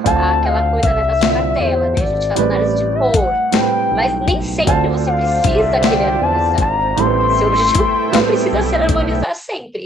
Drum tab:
HH |x-xx-x|x-xx-x|x-xx-x|x-xx-x|
SD |---o--|---o--|---o--|---o--|
BD |o-o--o|--o--o|o-o--o|--o--o|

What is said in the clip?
Aquela coisa né, da sua cartela, né? A gente faz análise de cor. Mas nem sempre você precisa querer harmonizar. Seu objetivo não precisa ser harmonizar sempre.